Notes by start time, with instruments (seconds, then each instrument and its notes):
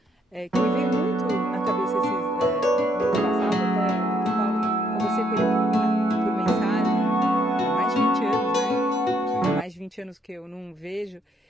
0.53 felt piano F#3 B3 D4 C#5, nylon-string guitar B3 C#5, analog synth pad B4 A5 C#6
0.58 felt piano A4
0.92 nylon-string guitar A4
1.29 nylon-string guitar D4
1.66 nylon-string guitar A4
2.03 nylon-string guitar D4
2.41 nylon-string guitar B4, felt piano C#5 E5
2.62 felt piano B4 D5, nylon-string guitar C#5
2.78 nylon-string guitar D4
3.00 felt piano G#4 B4
3.12 felt piano F#3 A3 C#4, nylon-string guitar F#3, analog synth pad A3 F#5 G#5 E6
3.16 felt piano E4 G#4
3.52 nylon-string guitar F#3 G#4
3.89 nylon-string guitar E4
4.26 nylon-string guitar A3
4.63 nylon-string guitar E4
5.00 nylon-string guitar A3
5.36 felt piano F#3 A3 C#4 E4 B4, nylon-string guitar G#4
5.73 nylon-string guitar A3
6.10 nylon-string guitar E4
6.46 felt piano F#3 B3 C4 E4, nylon-string guitar A3 B4, analog synth pad B4 A5 C#6
6.51 felt piano C#4 A4
6.85 nylon-string guitar F#4
7.22 nylon-string guitar C#4
7.59 nylon-string guitar F#4
7.96 nylon-string guitar C#4
8.33 nylon-string guitar A4
8.54 nylon-string guitar B4
8.70 nylon-string guitar C#4
9.07 nylon-string guitar F#4
9.42 nylon-string guitar D3 E4, felt piano F#3 C#4 D4 E4, analog synth pad E5 D6
9.47 felt piano A4